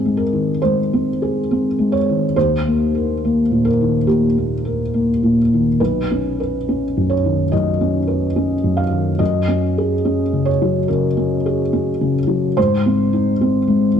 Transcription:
0.00 0.58 G#2 soft
0.00 0.93 C4 soft
0.00 1.22 G#4 medium
0.05 0.51 G#3 soft
0.17 0.61 A#4 soft
0.33 0.79 D#3 soft
0.62 1.09 G#3 soft
0.62 1.93 C5 soft
0.93 1.39 C4 soft
1.22 1.67 G#4 soft
1.51 1.96 C4 soft
1.79 2.24 G#3 soft
1.92 2.35 C#5 soft
2.09 2.37 D#3 soft
2.36 4.04 D#2 soft
2.36 3.65 C5 medium
2.67 3.11 A#3 soft
2.95 3.40 A#4 soft
3.25 3.69 A#3 soft
3.51 3.96 A#2 soft
3.65 4.07 A#4 soft
3.81 4.25 D#3 soft
4.07 4.53 A#2 soft
4.07 5.36 G4 soft
4.38 4.82 A#3 soft
4.65 5.10 A#4 soft
4.94 5.39 A#3 soft
5.23 5.68 A#2 soft
5.53 5.81 D#3 soft
5.80 7.49 B1 soft
5.80 6.39 B4 soft
6.11 6.56 C#4 soft
6.40 6.84 B4 soft
6.69 7.13 C#4 soft
6.97 7.42 F#2 soft
7.10 7.52 C#5 soft
7.25 7.69 D#3 soft
7.52 7.97 F#2 soft
7.52 8.78 D#5 soft
7.81 8.25 C#4 soft
8.08 8.52 B4 soft
8.36 8.81 C#4 soft
8.64 9.09 F#2 soft
8.77 9.20 F5 soft
8.91 9.20 D#3 soft
9.19 10.85 F#2 soft
9.19 10.46 D#5 medium
9.48 9.93 C#4 soft
9.78 10.22 G#4 soft
10.05 10.50 C#4 soft
10.33 10.78 C#3 soft
10.45 10.88 C#5 soft
10.62 11.06 F#3 soft
10.88 11.34 C#3 soft
10.88 12.14 A#4 soft
11.17 11.62 C#4 soft
11.46 11.90 G#4 soft
11.73 12.17 C#4 soft
12.01 12.46 C#3 soft
12.27 12.56 F#3 soft
12.57 14.00 G#2 soft
12.57 14.00 C5 medium
12.86 13.31 C4 soft
13.13 13.58 D#4 soft
13.41 13.86 C4 soft
13.67 14.00 G#3 soft
13.95 14.00 D#3 soft

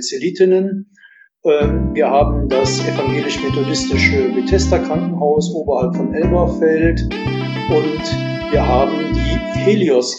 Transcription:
1.61 1.85 C2 medium
1.61 3.88 G3 medium
1.61 3.89 A#3 medium
1.61 3.89 D4 medium
1.61 3.89 E4 medium
2.21 2.43 A#1 medium
2.51 2.64 A4 medium
2.64 2.97 C3 medium
2.64 2.78 G4 medium
2.80 2.93 E4 medium
2.96 3.07 A4 medium
3.07 3.18 C3 medium
3.07 3.23 G4 medium
3.23 3.36 E4 medium
3.35 5.05 C4 medium
3.35 muted fingered electric bass stroke soft
3.50 3.73 C3 medium
3.79 muted fingered electric bass stroke soft
3.92 4.15 F2 medium
3.92 5.90 G3 medium
3.92 5.91 A3 medium
3.92 5.91 C4 medium
3.92 5.92 D#4 medium
4.51 4.73 D#2 medium
4.95 5.28 F3 medium
5.37 5.49 F3 medium
5.67 muted fingered electric bass stroke soft
5.82 6.04 F3 medium
5.94 6.20 G3 medium
5.94 6.23 A3 medium
5.94 6.23 C4 medium
5.94 6.24 D#4 medium
6.11 muted fingered electric bass stroke soft
6.22 6.47 C2 loud
6.22 8.49 G3 medium
6.22 8.49 A#3 medium
6.22 8.50 D4 medium
6.22 8.50 E4 medium
6.83 7.05 A#1 medium
7.11 7.25 A4 medium
7.26 7.59 C3 medium
7.26 7.41 G4 medium
7.41 7.54 E4 medium
7.56 7.68 A4 medium
7.68 7.80 C3 medium
7.68 7.85 G4 medium
7.85 7.97 E4 medium
7.97 9.67 E4 medium
7.97 muted fingered electric bass stroke soft
8.12 8.34 C3 medium
8.41 muted fingered electric bass stroke soft
8.53 8.77 C2 loud
8.53 9.87 G3 medium
8.53 9.87 A#3 medium
8.53 9.87 D4 medium
8.53 9.87 E4 medium
9.12 9.34 A#1 medium
9.55 9.87 C3 medium

